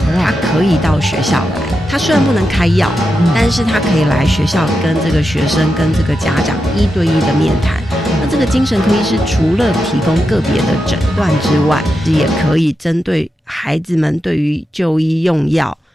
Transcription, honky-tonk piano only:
0.28 A4 C#5
0.35 D#4 F#4 A4 C#5
0.42 G#5
0.47 A5
0.60 F#5
0.71 D#4 F#4 A4 B4 C#5
0.89 D5
1.00 G#5 A5
1.12 D#4 F#4 A4 C#5
1.17 F#5
1.32 B4
1.46 D5
1.55 D#4 F#4 A4 C#5
1.59 B5
1.73 F#5
1.87 B4
1.98 G#4 B4 D5
2.04 D4 F#4 G#4 B4
2.16 B4
2.40 D4 F#4 G#4 B4
2.82 D4 F#4 G#4 B4 D#6
2.86 G#5 E6
3.00 G#5 E6
3.15 G#5 E6
3.24 D4 F#4 G#4 B4
3.28 F#5 D6
3.43 F#5 D6
3.58 F#5 D6
3.67 A4 C#5
3.72 D#4 F#4 A4 C#5 D#5 B5
3.87 D#5 B5
4.00 D#5 B5
4.10 D#4 F#4 A4 C#5
4.15 D#5 B5
4.52 D#4 F#4 A4 C#5
4.95 D#4 F#4 A4 C#5
5.38 A4 C#5
5.45 D#4 F#4 A4 D#5
5.51 D6
5.55 D#6
5.80 D#4 F#4 A4 B4
6.11 B5
6.22 D#4 F#4 A4 C#5
6.26 G#5
6.40 A4 F#5
6.64 D#4 F#4 A4 C#5
7.05 A#4 C#5
7.14 E4 G#4 A#4 C#5
7.48 E4 G#4 A#4 D#5
7.91 E4 G#4 A#4 C#5
8.33 E4 G#4 A#4 C#5
8.50 E6
8.74 A#4 C#5
8.79 E4 G#4 A#4 C#5 D6
8.93 A5
9.16 E4 G#4 A#4 C#5
9.21 F#5
9.37 E5
9.59 E4 G#4 A#4 D#5
9.65 D5
9.78 A4
10.01 E4 G#4 A#4 C#5
10.05 F#4
10.18 F#4
10.43 A4 C#5
10.49 D#4 F#4 A4 D#5
10.76 D#6
10.85 D#4 F#4 A4 C#5
11.05 D#6
11.18 C#6
11.28 D#4 F#4 A4 C#5
11.33 B5
11.47 C#6
11.61 B5
11.70 D#4 F#4 A4 C#5
12.13 A4 C#5
12.20 D#4 F#4 A4 C#5
12.46 D#6

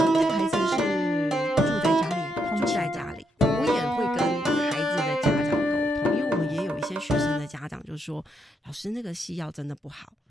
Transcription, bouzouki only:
0.06 E4
0.15 E4
0.22 E4
0.30 E4
0.39 E4
0.53 F4
0.72 C4
0.78 D4
1.31 C4
1.57 D4
1.85 E4
2.03 G4
2.11 F4
3.41 A3
3.67 B3
4.19 C4
4.45 D4
4.71 D4
4.98 C4
5.23 D4
7.11 D4

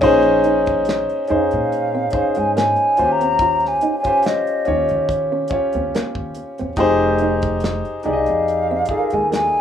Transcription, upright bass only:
0.03 A#1
1.30 F2
1.53 A#2
2.14 muted upright bass stroke
2.37 G#2
2.99 D#2
4.67 D#2
4.91 D#3
5.52 muted upright bass stroke
5.75 D#2
5.94 muted upright bass stroke
6.16 D#2
6.61 E2
6.78 F1
8.06 C2
8.29 F2
8.90 muted upright bass stroke
9.13 D#2

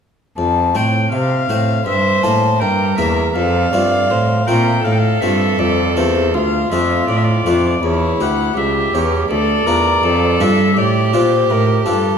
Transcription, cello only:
0.38 F2
0.75 A2
1.13 C3
1.50 A2
1.88 G2
2.24 A2
2.61 G2
2.99 E2
3.36 F2
3.73 G2
4.10 A2
4.49 A#2
4.85 A2
5.22 G2
5.60 F2
5.97 E2
6.34 D2
6.71 F2
7.08 A2
7.46 F2
7.83 E2
8.20 D2
8.57 C#2
8.94 E2
9.30 D2
9.67 E2
10.03 F2
10.40 G2
10.76 A2
11.14 A#2
11.50 A2
11.87 G2

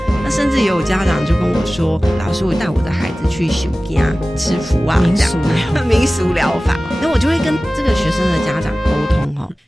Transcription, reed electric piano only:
0.08 G#3 D#4 C5
0.33 G#3 D#4 C5
0.57 G#3 D#4 C5
0.81 G#3 D#4 F#4
1.05 G#3 D#4 C5
1.29 G#3 D#4 C5
1.54 G#3 D#4 C5
1.79 G#3 D#4 C5
2.03 G#3 F4 C5
2.27 G#3 F4 C5
2.50 G#3 F4 C5
2.75 E3 D#4 A#4
2.81 F3
3.24 F3 D#4 A#4
3.48 F3 D#4 A#4
3.73 F3 D#4 A#4
3.96 D#3 C4 G#4
4.21 D#3 C4 G#4
4.46 D#3 C4 G#4
4.69 D#3 C4 G#4
4.94 D#3 C4 G#4
5.18 D#3 C4 G#4
5.43 D#3 C4 G#4
5.67 D#3 C4 G#4
5.93 F3 C4 G#4
6.17 F3 C4 G#4
6.41 F3 C4 G#4
6.65 F3 D#4 A#4
7.14 F3 D#4 A#4
7.39 F3 D#4 A#4
7.63 F3 D#4 A#4
7.87 G#3 D#4 C5
8.12 G#3 D#4 C5
8.36 G#3 D#4 C5
8.60 G#3 D#4 C5
8.85 G#3 D#4 C5
9.09 G#3 D#4 C5

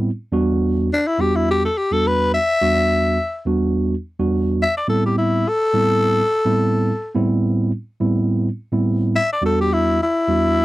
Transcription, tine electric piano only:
0.32 E2 G3 B3 D4 F#4
1.19 E2 G3 B3 D4 F#4
1.91 E2 G3 B3 D4 F#4
2.61 E2 G3 B3 D4 F#4
3.45 E2 G3 B3 D4 F#4
4.19 E2 G3 B3 D4 F#4
4.88 A2 G3 B3 C4 E4
5.74 A2 G3 B3 C4 E4
6.45 A2 G3 B3 C4 E4
7.15 A2 G3 B3 C4 E4
8.00 A2 G3 B3 C4 E4
8.72 A2 G3 B3 C4 E4
9.41 E2 G3 B3 D4 F#4
10.28 E2 G3 B3 D4 F#4

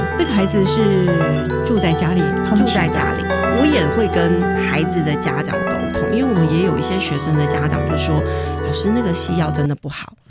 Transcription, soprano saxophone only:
Already playing: B4
0.22 B4
0.51 B4
0.79 B4
1.23 G4
1.51 G4
1.80 G4
2.08 G4
2.36 G4
2.65 G4
2.94 G4
3.22 G4
3.50 G4
3.80 G4
4.09 G4
4.37 G4
4.66 G4
4.95 G4
5.24 G4
5.66 F#4
5.95 F#4
6.24 F#4
6.53 F#4
6.81 F#4
7.10 F#4
7.39 F#4
7.67 F#4
7.96 F#4
8.24 F#4
8.52 F#4
8.82 F#4
9.11 F#4
9.40 F#4

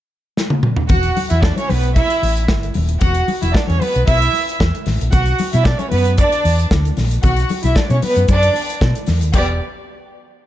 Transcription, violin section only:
0.89 F#4 F#5
1.30 E4 E5
1.43 D4 D5
1.58 C#4 C#5
1.70 B3 B4
1.96 E4 E5
3.00 F#4 F#5
3.41 E4 E5
3.54 D4 D5
3.68 C#4 C#5
3.81 B3 B4
4.07 E4 E5
5.12 F#4 F#5
5.53 E4 E5
5.65 D4 D5
5.79 C#4 C#5
5.90 B3 B4
6.18 D4 D5
7.22 F#4 F#5
7.63 E4 E5
7.75 D4 D5
7.91 C#4 C#5
8.04 B3 B4
8.29 D4 D5
9.34 B3 G4 D5

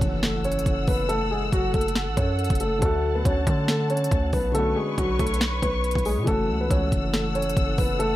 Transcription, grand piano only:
Already playing: C#4 C#5
0.23 A3 A4
0.45 C#4 C#5
0.88 B3 B4
1.09 A3 A4
1.31 G#3 G#4
1.53 F#3 F#4
1.74 A3 A4
2.17 C#4 C#5
2.60 A3 A4
2.82 A3 A4
3.15 B3 B4
3.25 C#4 C#5
3.69 A3 A4
3.90 C#4 C#5
4.33 B3 B4
4.54 A3 A4
4.76 G#3 G#4
4.98 F#3 F#4
5.19 A3 A4
5.62 B3 B4
6.06 G#3 G#4
6.27 A3 A4
6.60 B3 B4
6.70 C#4 C#5
7.13 A3 A4
7.35 C#4 C#5
7.78 B3 B4
7.99 A3 A4

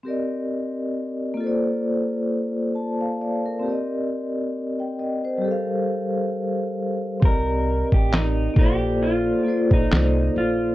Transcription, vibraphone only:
0.03 C4 G4 A#4
0.08 D5 D#5
1.34 A#3 F4
1.41 A4 C5
1.47 D5
2.75 A5
3.01 F5
3.21 D5
3.46 A#4
3.59 C4 G4
3.66 A#4 D5
3.72 D#5
4.80 G5
5.00 D#5
5.25 C5
5.38 G3 G4
5.44 A4 A#4
5.51 F5
7.20 C4 G4 A#4
7.25 D5 D#5
8.54 A#3 F4 A4
8.59 C5 D5
9.43 A#3 F4 A4
9.48 C5 D5

